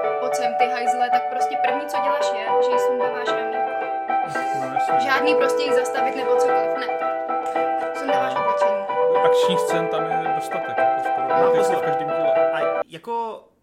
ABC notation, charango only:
X:1
M:6/8
L:1/16
Q:3/8=75
K:Em
V:1 name="Charango"
[Adf]2 [Adf] [df] [Adf]2 [Adf] [df] [Adf]2 [Adf] [df] | [GBdgb]2 [Bdgb] [Bdb] [GBdgb]2 [Bdgb] [Bdb] [GBdgb]2 [Bdgb] [Bdb] | [EGceg]2 [Eceg] [Ecg] [EGceg]2 [Eceg] [Ecg] [EGceg]2 [Eceg] [Ecg] | [EGBeg]2 [EBeg] [EBg] [EGBeg]2 [EBeg] [EBg] [EGBeg]2 [EBeg] [EBg] |
[EGBeg]2 [EBeg] [EBg] [EGBeg]2 [EBeg] [EBg] [EGBeg]2 [EBeg] [EBg] | [GBdgb]2 [Bdgb] [Bdb] [GBdgb]2 [Bdgb] [Bdb] [GBdgb]2 [Bdgb] [Bdb] | [EGceg]2 [Eceg] [Ecg] [EGceg]2 [Eceg] [Ecg] [EGceg]2 [Eceg] [Ecg] | [EGBeg]2 [EBeg] [EBg] [EGBeg]2 [EBeg] [EBg] [EGBeg]2 [EBeg] [EBg] |]